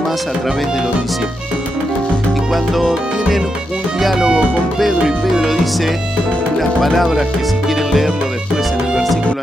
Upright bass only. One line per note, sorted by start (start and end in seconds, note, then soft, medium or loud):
0.00 0.44 D#2 medium
0.49 0.90 A#1 medium
0.92 1.60 A#1 medium
1.66 1.93 D#2 medium
1.95 2.08 A#1 medium
2.09 2.77 G#1 medium
2.82 3.23 D#2 medium
3.26 3.93 D#2 medium
3.98 4.39 G#1 medium
4.42 5.10 C#2 medium
5.15 5.56 G#1 medium
5.59 6.26 G1 medium
6.32 6.59 D2 medium
6.61 6.75 D2 medium
6.75 7.43 C2 medium
7.48 7.89 G2 medium
7.92 8.60 G2 medium
8.65 8.92 D2 medium
8.94 9.08 B1 medium
9.09 9.34 A1 medium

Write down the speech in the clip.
más a través de los discípulos. Y cuando tienen un diálogo con Pedro y Pedro dice unas palabras que si quieren leerlo después en el versículo